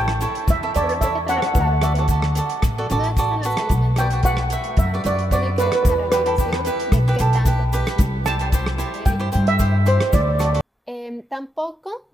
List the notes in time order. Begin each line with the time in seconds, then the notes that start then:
Already playing: A1 E4 A4 C#5 G5
0.08 cross-stick
0.21 E4 A4 C#5, closed hi-hat, shaker
0.35 closed hi-hat
0.48 E2 E5, kick, closed hi-hat, shaker
0.63 E4 A4 E5
0.74 E2 E4 A4 C#5 D5, closed hi-hat, shaker
0.89 closed hi-hat
1.01 E4 A4 C#5 E5, kick, closed hi-hat, shaker
1.28 E4 A4 C#5 F#5, closed hi-hat, shaker
1.38 F#5
1.42 cross-stick, closed hi-hat
1.46 F#5
1.54 D2 F#5, kick, closed hi-hat, shaker
1.60 F#5
1.67 F#5
1.82 F#4 A4 D5 E5, cross-stick, closed hi-hat, shaker
1.95 F#4 A4 D5, closed hi-hat
2.08 F#4 A4 D5, kick, closed hi-hat, shaker
2.22 cross-stick
2.35 F#4 A4 D5, closed hi-hat, shaker
2.49 closed hi-hat
2.62 A1, kick, cross-stick, closed hi-hat, shaker
2.78 F#4 A4 D5
2.90 A1 F#4 A4 D5, closed hi-hat, shaker
3.04 closed hi-hat
3.17 F#4 A4 D5, kick, closed hi-hat, shaker
3.43 F#4 A4 B4, closed hi-hat, shaker
3.57 cross-stick, closed hi-hat
3.69 B1, kick, closed hi-hat, shaker
3.96 F#4 B4 D5 G5, cross-stick, closed hi-hat, shaker
4.10 F#4 B4 D5, closed hi-hat
4.23 F#4 B4 D5 F#5, kick, closed hi-hat, shaker
4.37 cross-stick
4.50 F#4 B4 E5, closed hi-hat, shaker
4.64 closed hi-hat
4.77 F#2 E5, kick, closed hi-hat, shaker
4.94 F#4 B4 D5
5.04 F#2 F#4 B4 D5, closed hi-hat, shaker
5.19 closed hi-hat
5.31 F#4 B4 D5, kick, closed hi-hat, shaker
5.58 F#4 B4 D5, closed hi-hat, shaker
5.67 B4
5.72 B4, cross-stick, closed hi-hat
5.83 E2 B4, kick, closed hi-hat, shaker
5.89 B4
5.96 B4
6.12 E4 G4 B4, cross-stick, closed hi-hat, shaker
6.26 E4 G4 A4, closed hi-hat
6.38 E4 G4 B4, kick, closed hi-hat, shaker
6.53 cross-stick
6.65 E4 G4 B4, closed hi-hat, shaker
6.80 closed hi-hat
6.92 B1, kick, cross-stick, closed hi-hat, shaker
7.08 E4 G4 B4
7.19 B1 E4 G4 A4, closed hi-hat, shaker
7.33 closed hi-hat
7.45 E4 G4 B4, kick, closed hi-hat, shaker
7.73 E4 G4 B4, closed hi-hat, shaker
7.87 cross-stick, closed hi-hat
7.98 C2, kick, closed hi-hat, shaker
8.26 E4 G4 C5 A5, cross-stick, closed hi-hat, shaker
8.39 E4 G4 C5, closed hi-hat
8.52 E4 G4 C5, kick, closed hi-hat, shaker
8.66 cross-stick
8.78 E4 G4 C5, closed hi-hat, shaker
8.94 closed hi-hat
9.05 G2 G5, kick, closed hi-hat, shaker
9.19 E4 G4 C5
9.32 G2 E4 G4 C5, closed hi-hat, shaker
9.47 E5, closed hi-hat
9.59 E4 G4 C5, kick, closed hi-hat, shaker
9.86 E4 G4 C5, closed hi-hat, shaker
10.00 cross-stick, closed hi-hat
10.13 D2 D5, kick, closed hi-hat, shaker
10.22 D5
10.29 D5
10.35 D5, shaker
10.39 F#4 A4 D5, cross-stick, closed hi-hat
10.45 D5
10.53 F#4 A4 D5, closed hi-hat